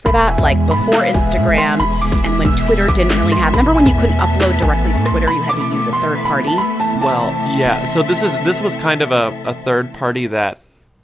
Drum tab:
HH |x-----x-----x---x---x-------x---|x---xxxx--------x-----x-----o-x-|x-----x-----x---x---x-------x---|--------------------------------|
CP |----------------x---------------|------------------------x-------|----------------x---------------|--------------------------------|
SD |----------------o-----------r---|------------------------o---r---|----------------o-----------r---|--------------------------------|
BD |o-----o-------------o-----------|------o-----o-------o-----------|o-----o-------------o-----------|--------------------------------|

HH |--------------------------------|--------------------------------|
CP |--------------------------------|--------------------------------|
SD |--------------------------------|--------------------------------|
BD |--------------------------------|--------------------------------|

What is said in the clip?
for that, like before Instagram and when Twitter didn't really have. Remember when you couldn't upload directly to Twitter, you had to use a third party? Well, yeah. So this is this was kind of a, a third party that